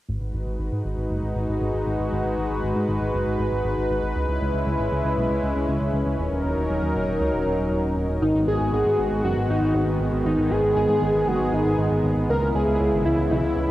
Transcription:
0.09 0.19 G#1 loud
0.09 4.12 G#3 medium
0.09 4.12 D#4 medium
0.09 4.12 F#4 medium
0.09 6.15 B4 medium
0.21 0.32 G#1 medium
0.34 0.44 G#1 medium
0.47 0.57 G#1 medium
0.59 0.70 G#1 loud
0.72 0.83 G#2 medium
0.85 0.95 G#1 medium
0.97 1.08 G#1 medium
1.10 1.21 F#1 medium
1.23 1.33 G#1 medium
1.36 1.46 G#1 medium
1.49 1.59 G#1 medium
1.61 1.72 G#1 loud
1.74 1.84 G#1 medium
1.87 1.97 G#1 medium
1.99 2.10 G#1 medium
2.12 2.23 G#1 loud
2.25 2.35 G#1 medium
2.38 2.48 G#1 medium
2.51 2.61 G#1 medium
2.63 2.73 G#1 medium
2.76 2.86 G#2 medium
2.89 2.99 G#1 medium
3.01 3.12 G#1 medium
3.14 3.24 F#1 medium
3.27 3.37 G#1 medium
3.39 3.50 G#1 medium
3.52 3.62 G#1 medium
3.65 3.75 G#1 loud
3.78 3.88 G#1 medium
3.90 4.00 G#1 medium
4.03 4.13 G#1 medium
4.16 4.26 C#2 loud
4.16 6.17 G#3 medium
4.16 8.18 C#4 medium
4.16 6.17 E4 medium
4.29 4.39 C#2 medium
4.41 4.51 C#2 medium
4.54 4.64 C#2 medium
4.66 4.77 C#2 loud
4.79 4.90 G#1 medium
4.92 5.02 C#2 medium
5.05 5.15 C#2 medium
5.18 5.28 B1 medium
5.30 5.40 C#2 medium
5.43 5.53 C#2 medium
5.56 5.66 C#2 medium
5.68 5.78 C#2 loud
5.81 5.91 C#2 medium
5.93 6.04 C#2 medium
6.06 6.16 C#2 medium
6.19 6.29 D#1 loud
6.19 8.20 F#3 medium
6.19 8.20 D#4 medium
6.19 8.20 A#4 medium
6.32 6.42 D#1 medium
6.44 6.55 D#1 medium
6.57 6.67 D#1 medium
6.70 6.80 D#1 loud
6.82 6.93 D#2 medium
6.95 7.06 D#1 medium
7.08 7.18 D#1 medium
7.20 7.31 C#2 medium
7.33 7.44 D#1 medium
7.46 7.56 D#1 medium
7.59 7.69 D#1 medium
7.71 7.82 D#1 loud
7.84 7.94 D#1 medium
7.97 8.07 D#1 medium
8.09 8.20 D#1 medium
8.22 8.32 G#1 loud
8.22 12.25 D#3 medium
8.22 13.71 G#3 medium
8.22 13.71 B3 medium
8.22 8.46 D#4 loud
8.22 10.24 F#4 medium
8.35 8.45 G#1 medium
8.48 8.58 G#1 medium
8.48 8.72 G#4 loud
8.60 8.71 G#1 medium
8.73 8.83 G#1 loud
8.73 9.21 G#4 loud
8.86 8.96 G#2 medium
8.99 9.09 G#1 medium
9.11 9.22 G#1 medium
9.24 9.34 F#1 loud
9.24 9.48 F#4 loud
9.37 9.47 G#1 medium
9.49 9.60 G#1 medium
9.49 9.97 D#4 medium
9.62 9.72 G#1 medium
9.74 9.85 G#1 loud
9.87 9.98 G#1 medium
10.00 10.10 G#1 medium
10.13 10.23 G#1 medium
10.25 10.36 G#1 loud
10.25 10.53 D#4 medium
10.25 12.27 G#4 medium
10.38 10.49 G#1 medium
10.51 10.61 G#1 medium
10.51 10.76 G#4 loud
10.64 10.74 G#1 medium
10.76 10.87 G#1 loud
10.76 11.29 G#4 loud
10.89 10.99 G#2 medium
11.02 11.12 G#1 medium
11.15 11.25 G#1 medium
11.27 11.38 F#1 medium
11.27 11.55 F#4 loud
11.40 11.50 G#1 medium
11.53 11.63 G#1 medium
11.53 12.04 D#4 medium
11.65 11.76 G#1 medium
11.78 11.89 G#1 loud
11.91 12.01 G#1 medium
12.04 12.14 G#1 medium
12.17 12.27 G#1 medium
12.29 12.39 C#2 loud
12.29 13.71 C#3 medium
12.29 13.71 E4 medium
12.29 12.53 A#4 loud
12.42 12.52 C#2 medium
12.55 12.65 C#2 medium
12.55 13.02 G#4 loud
12.67 12.78 C#2 medium
12.80 12.90 C#2 loud
12.93 13.03 G#1 medium
13.05 13.16 C#2 medium
13.05 13.29 E4 medium
13.18 13.28 C#2 medium
13.31 13.41 B1 loud
13.31 13.71 E4 medium
13.43 13.54 C#2 medium
13.56 13.66 C#2 medium

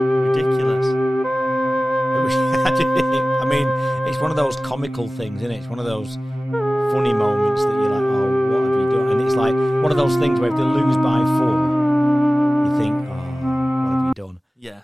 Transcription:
0.00 6.05 C3 soft
0.00 1.21 G4 medium
1.24 4.85 C5 medium
6.07 14.13 C3 soft
6.53 6.63 A#4 soft
6.61 8.01 G#4 medium
7.99 9.96 G4 medium
9.95 10.42 F4 medium
10.42 10.51 F4 soft
10.50 11.69 D#4 medium
11.69 11.82 D#4 medium
11.82 13.03 D4 medium
13.35 14.13 C4 medium

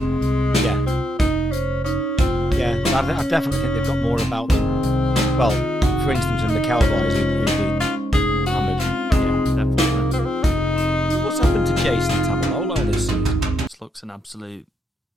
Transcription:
0.00 0.15 F1 medium
0.00 0.83 G#3 medium
0.00 0.43 C4 medium
0.21 0.98 C2 medium
0.21 closed hi-hat soft
0.53 0.81 D#4 medium
0.53 snare loud
0.53 closed hi-hat medium
0.86 1.18 C4 medium
0.86 1.14 F4 medium
0.86 closed hi-hat medium
1.19 1.97 F1 medium
1.19 1.47 D#4 medium
1.19 1.53 D#4 medium
1.19 kick medium
1.19 closed hi-hat medium
1.52 1.84 C#4 medium
1.52 1.80 C5 medium
1.52 closed hi-hat medium
1.84 2.16 C#4 medium
1.84 2.13 D#4 medium
1.84 closed hi-hat medium
2.18 3.22 F1 medium
2.18 2.53 C4 medium
2.18 2.73 F4 medium
2.18 kick loud
2.18 closed hi-hat medium
2.52 2.87 C#4 medium
2.52 kick medium
2.52 closed hi-hat medium
2.84 3.11 C#4 medium
2.84 3.19 F4 medium
2.84 snare loud
2.84 closed hi-hat medium
3.17 3.45 C#4 medium
3.17 3.51 C#4 medium
3.17 closed hi-hat medium
3.51 4.28 F1 medium
3.51 4.21 C#4 medium
3.51 3.78 D#4 medium
3.51 closed hi-hat medium
3.83 4.11 C#4 medium
3.83 closed hi-hat medium
4.17 4.44 C4 medium
4.17 snare soft
4.17 closed hi-hat medium
4.48 4.76 F1 medium
4.48 6.76 D#3 medium
4.48 6.76 C4 medium
4.48 5.04 C4 medium
4.48 5.51 C4 medium
4.48 6.77 D#4 medium
4.48 6.78 G#4 medium
4.48 kick loud
4.48 closed hi-hat medium
4.83 5.60 C2 medium
4.83 closed hi-hat medium
5.15 5.43 D#4 medium
5.15 snare loud
5.15 closed hi-hat medium
5.49 5.85 D#4 medium
5.49 5.76 F4 medium
5.49 snare soft
5.49 closed hi-hat medium
5.81 6.59 F1 medium
5.81 6.09 D#4 medium
5.81 6.17 F#4 medium
5.81 kick loud
5.81 closed hi-hat medium
6.14 6.41 C4 medium
6.14 6.51 F4 medium
6.14 closed hi-hat medium
6.47 6.74 D#4 medium
6.47 6.81 D#4 medium
6.47 closed hi-hat medium
6.79 7.84 F1 medium
6.79 9.07 G#3 medium
6.79 9.08 C#4 medium
6.79 7.48 C#4 loud
6.79 9.08 D#4 medium
6.79 7.35 F4 medium
6.79 kick loud
6.79 closed hi-hat medium
6.84 9.09 C5 medium
7.14 snare soft
7.14 closed hi-hat medium
7.47 7.74 C#4 medium
7.47 7.80 D#4 medium
7.47 snare loud
7.47 closed hi-hat medium
7.80 8.07 C#4 medium
7.80 7.95 F4 medium
7.80 snare soft
7.80 closed hi-hat medium
8.13 8.90 F1 medium
8.13 8.40 D#4 medium
8.13 8.44 G#4 loud
8.13 kick medium
8.13 closed hi-hat medium
8.45 8.72 C#4 medium
8.45 8.82 F#4 loud
8.45 closed hi-hat medium
8.79 9.06 C4 medium
8.79 9.13 F4 medium
8.79 snare soft
8.79 closed hi-hat medium
9.12 9.37 F1 medium
9.12 11.39 F3 medium
9.12 9.51 G#3 medium
9.12 9.66 C4 medium
9.12 11.40 C4 medium
9.12 11.40 D#4 medium
9.12 11.41 G#4 medium
9.12 kick loud
9.12 closed hi-hat medium
9.45 10.22 C2 medium
9.45 closed hi-hat medium
9.78 10.09 A#3 medium
9.78 10.05 D#4 medium
9.78 snare loud
9.78 closed hi-hat medium
10.10 10.21 C4 medium
10.10 10.38 F4 medium
10.10 closed hi-hat medium
10.19 10.27 A#3 medium
10.25 10.45 C4 medium
10.43 11.21 F1 medium
10.43 11.47 D#4 loud
10.43 10.71 D#4 medium
10.43 kick loud
10.43 closed hi-hat medium
10.76 11.04 C4 medium
10.76 closed hi-hat medium
11.09 11.37 D#4 medium
11.09 closed hi-hat medium
11.41 12.46 F1 medium
11.41 13.67 F3 medium
11.41 13.67 C4 medium
11.41 13.67 D#4 medium
11.41 11.97 F4 medium
11.41 kick loud
11.41 closed hi-hat medium
11.45 13.10 F4 loud
11.45 13.67 G#4 medium
11.76 snare medium
12.09 12.36 D#4 medium
12.09 snare medium
12.42 12.70 D#4 medium
12.42 high tom medium
12.75 13.53 G#1 medium
12.75 13.03 F4 medium
12.75 mid tom medium
12.93 mid tom medium
13.08 13.36 D#4 medium
13.08 mid tom medium
13.25 floor tom medium
13.41 13.67 C4 medium
13.41 floor tom medium
13.59 floor tom medium

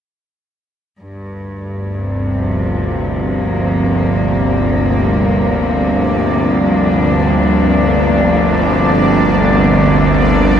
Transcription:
1.00 10.60 G1 medium
1.00 10.60 D2 medium
1.00 10.60 G2 medium
1.00 10.60 D5 medium
1.92 10.60 C3 medium
2.34 10.60 F3 medium
3.32 10.60 A#3 medium
6.63 10.60 D4 medium

